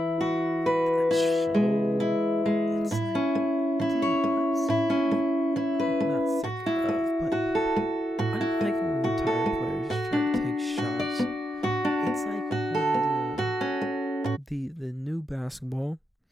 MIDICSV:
0, 0, Header, 1, 2, 480
1, 0, Start_track
1, 0, Key_signature, 3, "major"
1, 0, Tempo, 895522
1, 1562, Time_signature, 4, 2, 24, 8
1, 2038, Tempo, 870827
1, 7866, End_track
2, 0, Start_track
2, 0, Title_t, "Steel-string acoustic guitar"
2, 0, Program_c, 0, 25
2, 0, Note_on_c, 0, 52, 73
2, 0, Note_on_c, 0, 64, 55
2, 110, Note_on_c, 0, 66, 59
2, 354, Note_on_c, 0, 71, 55
2, 587, Note_off_c, 0, 64, 0
2, 593, Note_on_c, 0, 64, 60
2, 828, Note_on_c, 0, 56, 60
2, 1066, Note_off_c, 0, 64, 0
2, 1072, Note_on_c, 0, 64, 55
2, 1310, Note_off_c, 0, 56, 0
2, 1316, Note_on_c, 0, 56, 55
2, 1531, Note_off_c, 0, 56, 0
2, 1531, Note_off_c, 0, 64, 0
2, 1531, Note_off_c, 0, 66, 0
2, 1532, Note_off_c, 0, 52, 0
2, 1534, Note_off_c, 0, 71, 0
2, 1560, Note_on_c, 0, 45, 63
2, 1565, Note_on_c, 0, 64, 53
2, 1688, Note_on_c, 0, 61, 51
2, 1797, Note_on_c, 0, 57, 56
2, 1989, Note_off_c, 0, 45, 0
2, 2034, Note_on_c, 0, 52, 54
2, 2042, Note_off_c, 0, 64, 0
2, 2044, Note_on_c, 0, 64, 54
2, 2159, Note_on_c, 0, 73, 51
2, 2228, Note_off_c, 0, 57, 0
2, 2277, Note_on_c, 0, 57, 56
2, 2471, Note_off_c, 0, 52, 0
2, 2524, Note_on_c, 0, 45, 69
2, 2529, Note_off_c, 0, 64, 0
2, 2531, Note_on_c, 0, 64, 54
2, 2635, Note_off_c, 0, 61, 0
2, 2642, Note_on_c, 0, 61, 50
2, 2713, Note_off_c, 0, 57, 0
2, 2761, Note_on_c, 0, 57, 57
2, 2957, Note_off_c, 0, 45, 0
2, 3003, Note_off_c, 0, 64, 0
2, 3006, Note_on_c, 0, 52, 56
2, 3010, Note_on_c, 0, 64, 52
2, 3125, Note_off_c, 0, 73, 0
2, 3137, Note_on_c, 0, 71, 55
2, 3196, Note_off_c, 0, 57, 0
2, 3252, Note_on_c, 0, 57, 55
2, 3440, Note_off_c, 0, 52, 0
2, 3458, Note_off_c, 0, 61, 0
2, 3464, Note_off_c, 0, 71, 0
2, 3490, Note_off_c, 0, 57, 0
2, 3490, Note_off_c, 0, 64, 0
2, 3490, Note_on_c, 0, 45, 65
2, 3494, Note_on_c, 0, 66, 57
2, 3615, Note_on_c, 0, 64, 53
2, 3737, Note_on_c, 0, 57, 59
2, 3923, Note_off_c, 0, 45, 0
2, 3975, Note_on_c, 0, 45, 59
2, 3976, Note_off_c, 0, 66, 0
2, 3978, Note_on_c, 0, 66, 55
2, 4103, Note_on_c, 0, 69, 52
2, 4166, Note_off_c, 0, 57, 0
2, 4222, Note_on_c, 0, 57, 59
2, 4404, Note_off_c, 0, 45, 0
2, 4454, Note_on_c, 0, 45, 69
2, 4455, Note_off_c, 0, 66, 0
2, 4457, Note_on_c, 0, 66, 60
2, 4570, Note_off_c, 0, 64, 0
2, 4576, Note_on_c, 0, 64, 54
2, 4646, Note_off_c, 0, 57, 0
2, 4686, Note_on_c, 0, 57, 61
2, 4880, Note_off_c, 0, 45, 0
2, 4924, Note_off_c, 0, 66, 0
2, 4924, Note_on_c, 0, 45, 55
2, 4927, Note_on_c, 0, 66, 55
2, 5043, Note_off_c, 0, 69, 0
2, 5050, Note_on_c, 0, 69, 55
2, 5115, Note_off_c, 0, 57, 0
2, 5156, Note_on_c, 0, 57, 59
2, 5353, Note_off_c, 0, 45, 0
2, 5376, Note_off_c, 0, 64, 0
2, 5397, Note_off_c, 0, 57, 0
2, 5399, Note_on_c, 0, 45, 69
2, 5401, Note_off_c, 0, 66, 0
2, 5403, Note_on_c, 0, 66, 54
2, 5404, Note_off_c, 0, 69, 0
2, 5524, Note_on_c, 0, 62, 55
2, 5640, Note_on_c, 0, 59, 61
2, 5828, Note_off_c, 0, 45, 0
2, 5882, Note_on_c, 0, 45, 62
2, 5883, Note_off_c, 0, 66, 0
2, 5885, Note_on_c, 0, 66, 59
2, 6003, Note_on_c, 0, 74, 56
2, 6068, Note_off_c, 0, 59, 0
2, 6111, Note_on_c, 0, 59, 60
2, 6309, Note_off_c, 0, 45, 0
2, 6353, Note_on_c, 0, 45, 67
2, 6355, Note_off_c, 0, 66, 0
2, 6357, Note_on_c, 0, 66, 60
2, 6465, Note_off_c, 0, 62, 0
2, 6472, Note_on_c, 0, 62, 56
2, 6544, Note_off_c, 0, 59, 0
2, 6592, Note_on_c, 0, 59, 61
2, 6787, Note_off_c, 0, 45, 0
2, 6837, Note_off_c, 0, 66, 0
2, 6837, Note_on_c, 0, 45, 55
2, 6843, Note_on_c, 0, 66, 56
2, 6960, Note_off_c, 0, 74, 0
2, 6967, Note_on_c, 0, 69, 59
2, 7028, Note_off_c, 0, 59, 0
2, 7077, Note_on_c, 0, 59, 56
2, 7271, Note_off_c, 0, 45, 0
2, 7289, Note_off_c, 0, 62, 0
2, 7293, Note_off_c, 0, 66, 0
2, 7316, Note_on_c, 0, 45, 69
2, 7318, Note_off_c, 0, 59, 0
2, 7321, Note_on_c, 0, 66, 59
2, 7443, Note_on_c, 0, 61, 52
2, 7557, Note_on_c, 0, 57, 56
2, 7751, Note_off_c, 0, 45, 0
2, 7793, Note_on_c, 0, 45, 57
2, 7794, Note_off_c, 0, 66, 0
2, 7800, Note_on_c, 0, 66, 58
2, 7866, Note_off_c, 0, 45, 0
2, 7866, Note_off_c, 0, 57, 0
2, 7866, Note_off_c, 0, 61, 0
2, 7866, Note_off_c, 0, 66, 0
2, 7866, Note_off_c, 0, 69, 0
2, 7866, End_track
0, 0, End_of_file